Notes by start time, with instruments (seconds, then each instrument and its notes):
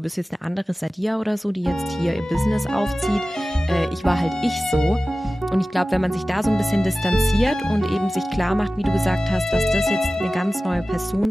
1.66 upright bass D#2, felt piano C#4, violin A#4
2.17 violin B4
2.34 upright bass C#2, felt piano A#5
2.68 felt piano C#4, violin C#5
2.86 upright bass A#1
3.02 felt piano F#4, violin F5
3.35 felt piano C#4, violin D#5
3.54 upright bass D#2
3.69 felt piano F#4, violin C#5
4.04 upright bass D#2, felt piano C#4, violin F#5
4.73 upright bass C#2, felt piano A#4
5.07 felt piano C#4
5.24 upright bass A#1
5.42 felt piano F#4
5.76 felt piano C#4
5.93 upright bass D#2
6.10 felt piano F#4
6.44 upright bass A1, felt piano C#4, violin E5
6.95 violin A5
7.12 upright bass F#1, felt piano A4
7.46 felt piano C#4, violin G#5
7.64 upright bass E2
7.81 felt piano F#4, violin F#5
8.15 felt piano C#4
8.33 upright bass A1
8.50 felt piano F#4
8.84 upright bass A1, felt piano C#4, violin E5
9.52 upright bass F#1, felt piano A4
9.87 felt piano C#4
10.04 upright bass E2
10.20 felt piano F#4
10.54 felt piano C#4
10.72 upright bass A1
10.89 felt piano F#4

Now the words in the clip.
bist jetzt eine andere Sadia oder so, die jetzt hier ihr Business aufzieht. Äh, äh, ich war halt ich so. Und ich glaube, wenn man sich da so ein bisschen distanziert und eben sich klar macht, wie du gesagt hast, dass das jetzt eine ganz neue Person